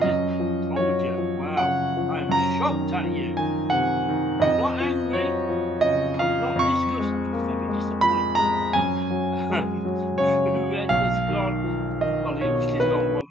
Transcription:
<<
  \new Staff \with { instrumentName = "Grand piano" } { \time 3/4 \key des \major \tempo 4 = 83 ees''4 des''4 ges''4 | bes''4. aes''8 ges''4 | ees''4 des''4 ees''8 f''8 | \key cis \mixolydian cis'''2 b''8 ais''8 |
gis''2 cis''4 | eis''4. dis''8 cis''8 b'8 | }
  \new Staff \with { instrumentName = "Grand piano" } { \clef bass \time 3/4 \key des \major ges,8 f8 ges8 f8 des8 f8 | ges,8 ees8 f8 ees8 c8 ees8 | f,8 f8 ges8 f8 des8 f8 | \key cis \mixolydian eis,8 gis8 ais8 gis8 eis8 gis8 |
fis,8 fis8 gis8 fis8 cis8 fis8 | b,,8 dis8 eis8 dis8 b,8 dis8 | }
>>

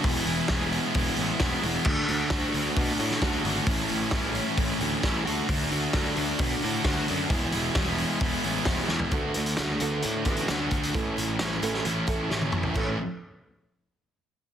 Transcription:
<<
  \new Staff \with { instrumentName = "Distorted electric guitar" } { \time 4/4 \key a \major \tempo 4 = 132 <e gis b e'>8 <gis b e'>8 <e gis b e'>4 <e gis b e'>8 <gis b e'>8 <e gis b e'>8 <gis b e'>8 | <d a d' fis'>8 <a d' fis'>8 <d a d' fis'>4 <d a d' fis'>8 <a d' fis'>8 <d a d' fis'>8 <a d' fis'>8 | <a, e a cis' e'>8 <a cis' e'>8 <e a cis' e'>4 <a, e a cis' e'>8 <a cis' e'>8 <e a cis' e'>8 <d a d' fis'>8 | <d a d' fis'>8 <a d' fis'>8 <d a d' fis'>4 <d a d' fis'>8 <a d' fis'>8 <d a d' fis'>8 <a d' fis'>8 |
<e gis b e'>8 <gis b e'>8 <e gis b e'>4 <e gis b e'>8 <gis b e'>8 <e gis b e'>8 <gis b e'>8 | <d a d' fis'>4 <d a d' fis'>8 <a d' fis'>8 <d a d' fis'>8 <a d' fis'>8 <d a d' fis'>4 | <a, e a cis' e'>4 <e a cis' e'>8 <a cis' e'>8 <e a cis' e'>8 <a cis' e'>8 <a, e a cis' e'>4 | <a, e a cis' e'>8 r2. r8 | }
  \new Staff \with { instrumentName = "Steel-string acoustic guitar" } { \clef bass \time 4/4 \key a \major r1 | r1 | r1 | r1 |
r1 | <d a b>8 <d a>8 <d a>8 <d a b>8 d8 <d a b>8 <d a>8 <d a>8 | <a, e a>8 <a, e>8 <a, e>8 <a, e a>8 <a, e>8 <a, e a>8 <a, e>8 <a, e>8 | <a, e a cis' e'>8 r2. r8 | }
  \new Staff \with { instrumentName = "Picked electric bass" } { \clef bass \time 4/4 \key a \major e,,8 e,,8 e,,4 e,,8 a,,8 e,,8 e,,8 | d,8 d,8 d,8 d,8 b,8 a,8 d,8 gis,,8 | a,,8 a,,8 a,,4 a,,8 d,8 a,,8 d,8 | d,8 d,8 d,8 d,8 b,8 a,8 d,8 fis,8 |
e,,8 e,,8 e,,4 e,,8 a,,8 e,,8 e,8 | d,8 d,8 d,8 d,8 a,8 a,,8 d,8 d,8 | a,,8 a,,8 a,,8 a,,8 a,,8 a,,8 a,,8 a,,8 | a,,8 r2. r8 | }
  \new DrumStaff \with { instrumentName = "Drums" } \drummode { \time 4/4 <hho bd>8 hho8 <hho bd sn>8 hho8 <hho bd>8 hho8 <hho bd sn>8 hho8 | <cymc bd>8 hho8 <hho bd sn>8 hho8 <hho bd>8 hho16 sn16 <hho bd sn>8 hho8 | <hho bd>8 hho8 <hho bd sn>8 hho8 <hho bd>8 hho8 <hho bd sn>8 hho8 | <hho bd>8 hho8 <hho bd sn>8 hho8 <hho bd>8 hho8 <hho bd sn>8 hho8 |
<hho bd>8 hho8 <hho bd sn>8 hho8 <hho bd>8 hho8 <hho bd sn>8 sn16 tomfh16 | <hh bd>8 hh16 hh16 <hh sn>8 hh8 hh8 <hh bd>16 hh16 <hh sn>8 <hh bd>16 hh16 | <hh bd>8 hh8 <hh sn>8 hh16 sn16 hh8 <hh bd>8 sn16 tommh16 toml16 tomfh16 | <cymc bd>4 r4 r4 r4 | }
>>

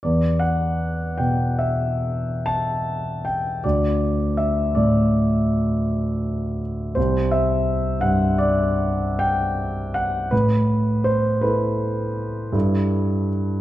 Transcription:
<<
  \new Staff \with { instrumentName = "Grand piano" } { \time 9/8 \key e \minor \tempo 4. = 53 d''8 fis''4 g''8 e''4 a''4 g''8 | d''4 e''8 d''2~ d''8 r8 | c''8 e''4 fis''8 d''4 g''4 fis''8 | b'4 c''8 b'2~ b'8 r8 | }
  \new Staff \with { instrumentName = "Grand piano" } { \clef bass \time 9/8 \key e \minor e,4. b,2. | d,4. a,2. | c,4. g,2. | a,4. <e' a'>4. <g, e' a'>4. | }
>>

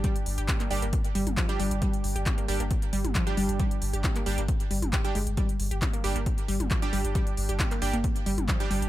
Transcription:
<<
  \new Staff \with { instrumentName = "Supersaw synth" } { \time 4/4 \key c \minor \tempo 4 = 135 <g d' g'>4. <g d' g'>16 r4. <g d' g'>8.~ | <g d' g'>4. <g d' g'>16 r4. <g d' g'>8.~ | <g d' g'>4. <g d' g'>16 r4. <g d' g'>16 r8 | r4. <g d' g'>16 r4. <g d' g'>8.~ |
<g d' g'>4. <g d' g'>16 r4. <g d' g'>8. | }
  \new Staff \with { instrumentName = "Synth arpeggio sound" } { \clef bass \time 4/4 \key c \minor g16 r8 g'16 r16 bes16 r16 bes16 r8 g16 r16 f16 r16 g16 r16 | g16 r8 g'16 r16 bes16 r16 bes16 r8 g16 r16 f16 r16 g16 r16 | g16 r8 g'16 r16 bes16 r16 bes16 r8 g16 r16 g'16 r16 aes16 r16 | g16 r8 g'16 r16 bes16 r16 bes16 r8 g16 r16 f16 r16 g16 r16 |
g16 r8 g'16 r16 bes16 r16 bes16 r8 g16 r16 f16 r16 g16 r16 | }
  \new Staff \with { instrumentName = "Sub bass" } { \clef bass \time 4/4 \key c \minor r8 g,,16 g,,16 r8 g,,16 g,,16 r8 g,,16 g,,16 r8 g,,16 g,,16 | r8 g,,16 g,,16 r8 g,,16 g,,16 r8 g,,16 g,,16 r8 g,,16 g,,16 | r8 g,,16 g,,16 r8 g,,16 g,,16 r8 g,,16 g,,16 r8 g,,16 g,,16 | r8 g,,16 g,,16 r8 g,,16 g,,16 r8 g,,16 g,,16 r8 g,,16 g,,16 |
r8 g,,16 g,,16 r8 g,,16 g,,16 r8 g,,16 g,,16 r8 g,,16 g,,16 | }
  \new DrumStaff \with { instrumentName = "Drums" } \drummode { \time 4/4 <hh bd>16 hh16 hho16 hh16 <hc hh bd toml>16 <hc hh>16 hho16 hh16 <hh bd>16 hh16 hho16 <hh toml>16 <hc hh bd>16 hh16 hho16 hh16 | <hh bd>16 hh16 hho16 hh16 <hc hh bd toml>16 hh16 hho16 hh16 <hh bd>16 hh16 hho16 <hh toml>16 <hc hh bd>16 hh16 hho16 hh16 | <hh bd>16 hh16 hho16 hh16 <hc hh bd toml>16 <hc hh>16 hho16 hh16 <hh bd>16 hh16 hho16 <hh toml>16 <hc hh bd>16 hh16 hho16 hh16 | <hh bd>16 hh16 hho16 hh16 <hc hh bd toml>16 hh16 hho16 hh16 <hh bd>16 hh16 hho16 <hh toml>16 <hc hh bd>16 hh16 hho16 hh16 |
<hh bd>16 hh16 hho16 hh16 <hc hh bd toml>16 <hc hh>16 hho16 hh16 <hh bd>16 hh16 hho16 <hh toml>16 <hc hh bd>16 hh16 hho16 hh16 | }
>>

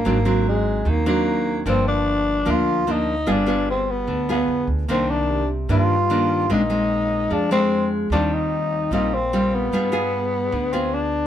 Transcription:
<<
  \new Staff \with { instrumentName = "Vibraphone" } { \time 4/4 \key g \phrygian \tempo 4 = 149 r1 | r1 | r1 | r4 g'2~ g'8 r8 |
r2 aes'2 | r1 | r1 | }
  \new Staff \with { instrumentName = "Tenor saxophone" } { \time 4/4 \key g \phrygian bes4 aes4 bes8 bes4. | c'8 d'4. f'4 ees'4 | d'4 c'8 b4 b4 r8 | c'8 d'4 r8 f'2 |
ees'2 d'8 c'4 r8 | d'8 ees'4. ees'8 c'4 ces'8~ | ces'2~ ces'8 c'8 d'4 | }
  \new Staff \with { instrumentName = "Nylon-string guitar" } { \time 4/4 \key g \phrygian << { <ges c' d'>8 <ges c' d'>2 <ges c' d'>4. | <f bes d'>2 <f bes d'>4 <f bes d'>8 r8 | <b f' aes'>8 <b f' aes'>2 <b f' aes'>4. | <ees bes d'>4. r8 <ees bes d'>8 r8 <ees bes d'>4 |
<aes c' d'>8 <aes c'>2 <aes c' d'>4. | <g c' f'>2 <g c' f'>8 r8 <g c' f'>4 | <b f' aes'>8 <b f' aes'>2 <b f' aes'>4. | } \\ { aes,2 ees2 | g,2 r2 | g2 d2 | c2 g,2 |
bes,2 f2 | ees2 bes,2 | g2 d2 | } >> }
  \new Staff \with { instrumentName = "Upright bass" } { \clef bass \time 4/4 \key g \phrygian aes,,2 ees,2 | g,,2 d,2 | g,,2 d,4 f,8 d,8 | c,2 g,2 |
bes,,2 f,2 | ees,2 bes,,2 | g,2 d,2 | }
>>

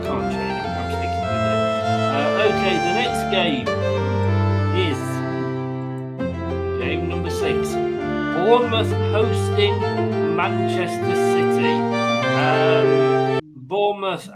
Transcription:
<<
  \new Staff \with { instrumentName = "Violin" } { \time 2/4 \key f \major \tempo 4 = 99 r8 bes'8 a'8 a'8 | r8 c''4 c''8 | f'8 f'4 f'8 | d'2 |
e'4. r8 | c''16 e''16 g''8 f''8 g''16 a''16 | g''8 f''8 d''8. d''16 | d''16 f''16 a''8 g''8. bes''16 |
a''16 f''16 g''8 f''8. f''16 | g''4 bes''8 d'''8 | c'''8 a''8 g''8. a''16 | }
  \new Staff \with { instrumentName = "Violin" } { \time 2/4 \key f \major e''16 f''16 a''16 g''16 f''4 | e''4 f''16 e''16 d''8 | g''4 f''8 r8 | d''16 c''16 bes'8 a'4 |
g'4. r8 | c''8 c''8 c''8 c''8 | f''8 f''8 f''8 f''8 | f''8 f''8 f''8 f''8 |
f''8 f''8 f''8 f''8 | g''16 f''16 g''16 f''16 g''16 f''16 g''16 f''16 | g''16 e''16 g''16 e''16 g''16 e''16 g''16 e''16 | }
  \new Staff \with { instrumentName = "Viola" } { \time 2/4 \key f \major g'4 a'8 bes'8 | c''8 a'4. | g'8 f'8 a'4 | g'4 e'8 d'8 |
e'4. r8 | c'16 e'16 g'8 f'8 g'16 a'16 | g'8 f'8 d'8. d'16 | d'16 f'16 a'8 g'8. bes'16 |
a'16 f'16 g'8 f'8. f'16 | g'4 bes'8 d''8 | c''8 a'8 g'8. a'16 | }
  \new Staff \with { instrumentName = "Cello" } { \clef bass \time 2/4 \key f \major c,4 f,4 | a,4 a,4 | d,4 d,4 | g,2 |
c4. r8 | f,4 f,4 | d,4 d,4 | g,4 g,4 |
a,4 a,4 | bes,2 | c2 | }
>>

